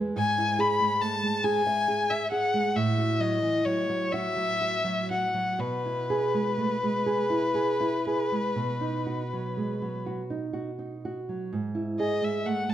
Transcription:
0.00 0.14 E2 medium
0.00 0.16 G#3 medium
0.16 2.73 G#2 medium
0.16 0.62 G#5 loud
0.38 0.72 E4 medium
0.59 0.93 G#4 medium
0.59 1.03 B5 medium
0.80 1.15 G#3 medium
1.01 1.23 A3 soft
1.01 1.45 A5 medium
1.24 1.58 G#3 medium
1.44 1.66 G#4 medium
1.44 2.12 G#5 loud
1.66 2.02 E5 medium
1.88 2.24 G#4 medium
2.10 2.31 E5 medium
2.10 2.46 E5 medium
2.31 2.68 G#4 medium
2.31 2.78 F#5 medium
2.54 2.77 G#3 medium
2.76 5.56 A2 medium
2.76 3.22 E5 medium
2.98 3.35 F#4 medium
3.20 3.42 F#3 medium
3.20 3.67 D#5 medium
3.42 3.65 E3 medium
3.65 3.88 F#3 soft
3.65 4.13 C#5 medium
3.89 4.28 F#3 medium
4.12 4.52 F#4 medium
4.12 5.10 E5 medium
4.36 4.76 F#3 soft
4.61 5.01 F#4 medium
4.84 5.25 F#3 medium
5.11 5.50 F#4 medium
5.11 5.61 F#5 medium
5.34 5.60 F#3 soft
5.59 8.52 B2 medium
5.59 10.06 B4 medium
5.86 6.24 E4 soft
6.10 6.48 G#4 medium
6.34 6.72 G#3 soft
6.58 6.82 A3 soft
6.83 7.21 G#3 soft
7.06 7.45 G#4 medium
7.30 7.70 E4 soft
7.54 7.95 G#4 soft
7.80 8.21 E4 soft
8.07 8.47 G#4 soft
8.32 8.57 G#3 soft
8.56 11.49 B2 medium
8.81 9.21 D#4 soft
9.06 9.47 F#4 soft
9.33 9.73 F#3 soft
9.57 9.82 G#3 soft
9.82 10.21 F#3 soft
10.06 10.45 F#4 soft
10.30 10.70 D#4 soft
10.53 10.94 F#4 soft
10.79 11.19 D#4 soft
11.05 11.44 F#4 soft
11.29 11.53 F#3 soft
11.53 12.74 G#2 medium
11.75 12.13 E4 soft
12.00 12.37 G#4 soft
12.00 12.26 D#5 medium
12.22 12.59 G#3 soft
12.22 12.48 E5 medium
12.46 12.68 A3 soft
12.46 12.71 F#5 medium
12.69 12.74 G#3 soft
12.69 12.74 A5 medium

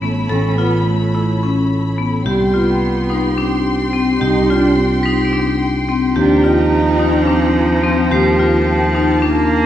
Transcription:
0.00 0.27 A1 medium
0.00 0.31 A3 medium
0.00 0.24 B3 medium
0.00 2.23 A4 medium
0.00 2.23 C#5 medium
0.00 2.23 B5 medium
0.29 2.22 A1 medium
0.29 0.58 C#4 medium
0.29 0.51 A4 medium
0.58 0.85 B3 medium
0.58 1.02 F4 medium
0.86 1.66 A3 medium
1.15 1.36 E4 medium
1.43 1.86 C#4 medium
1.98 2.20 B3 medium
2.25 4.17 C2 medium
2.25 2.55 G3 medium
2.25 6.13 G4 medium
2.25 2.48 G4 medium
2.25 9.65 G5 medium
2.25 6.13 C6 medium
2.54 3.40 B3 medium
2.54 2.97 F4 medium
3.10 3.31 D#4 medium
3.38 4.19 C4 medium
3.38 3.81 D4 medium
3.93 4.15 C4 medium
4.20 6.13 C2 medium
4.20 4.50 D#4 medium
4.20 4.43 G4 medium
4.49 4.77 D4 medium
4.49 4.93 F4 medium
4.76 5.60 C4 medium
5.03 5.27 D#4 medium
5.03 5.90 B6 medium
5.25 6.08 D7 soft
5.33 5.76 D4 medium
5.89 6.10 C4 medium
6.15 8.08 D#2 medium
6.15 9.25 F3 medium
6.15 6.46 D4 medium
6.15 9.65 F4 medium
6.15 6.38 G4 medium
6.15 8.10 A#5 medium
6.44 7.30 D#4 loud
6.44 6.87 F4 medium
6.99 7.21 D#4 medium
7.27 8.13 C4 medium
7.27 7.71 D4 medium
7.83 8.05 C4 medium
8.11 9.65 D#2 medium
8.11 9.23 A#3 medium
8.11 8.33 G4 medium
8.11 9.65 A5 medium
8.11 8.98 C7 medium
8.39 8.83 F4 medium
8.95 9.17 D#4 medium
9.22 9.65 A#3 loud
9.22 9.65 D4 medium

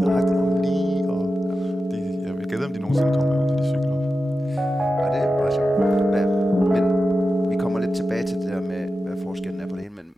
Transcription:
0.00 2.85 F#3 medium
0.00 2.86 C#4 medium
0.00 2.87 G#4 medium
0.06 2.88 A4 medium
0.06 2.90 E5 medium
2.89 5.74 C#3 medium
2.89 5.75 C#4 medium
2.93 2.99 D#4 soft
2.93 4.54 B4 medium
2.98 5.79 E4 medium
2.98 4.56 D#5 medium
4.58 4.78 C#5 soft
4.58 4.78 F#5 medium
4.80 4.97 D#5 medium
4.80 4.96 G#5 medium
4.98 5.19 B4 medium
4.98 5.19 E5 medium
5.21 5.38 G#4 medium
5.21 5.38 D#5 medium
5.38 5.60 G#4 medium
5.38 5.60 C#5 medium
5.61 6.00 G#4 soft
5.61 6.00 D#5 medium
5.77 6.60 G3 medium
5.77 6.61 D4 medium
5.77 6.62 A4 medium
5.77 6.62 A#4 medium
5.82 6.62 F5 medium
6.53 9.83 F#3 medium
6.57 9.83 C#4 medium
6.61 9.83 G#4 medium
6.66 9.83 A4 medium
6.71 9.83 E5 medium

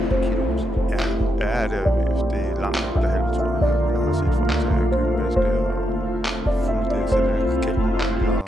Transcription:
0.00 1.83 A3 medium
0.00 1.83 C4 medium
0.00 1.83 E4 medium
0.00 downlifter medium
0.11 0.45 F1 loud
0.11 1.84 G4 medium
0.11 0.52 C5 loud
0.44 0.62 C2 loud
0.60 0.76 F1 medium
0.77 1.19 F1 loud
1.00 clap loud
1.20 1.83 F1 loud
1.85 2.92 A#1 loud
1.85 5.33 D3 medium
1.85 8.41 A3 medium
1.85 5.33 A#3 medium
1.85 5.33 F4 medium
1.85 2.91 D5 medium
2.75 clap loud
2.96 3.59 A#1 loud
2.96 3.17 E5 medium
3.17 3.38 F5 medium
3.39 3.60 E5 medium
3.61 4.07 A#1 loud
3.61 4.03 D5 medium
4.05 4.26 F2 medium
4.27 4.50 A#1 loud
4.49 4.61 D2 medium
4.49 clap loud
4.60 4.70 A#1 medium
4.71 5.34 A#1 loud
4.92 5.13 C5 medium
5.15 5.35 A#4 medium
5.36 6.42 F1 loud
5.36 8.41 C4 medium
5.36 8.41 E4 medium
5.36 8.41 F4 medium
5.36 6.42 C5 loud
6.25 clap loud
6.46 7.09 F1 loud
6.46 6.67 D5 medium
6.68 6.89 E5 medium
6.90 7.11 D5 medium
7.12 7.46 F1 loud
7.12 7.53 C5 loud
7.44 7.62 C2 medium
7.61 7.77 F1 medium
7.77 8.19 F1 loud
8.00 clap loud
8.21 8.41 F1 loud

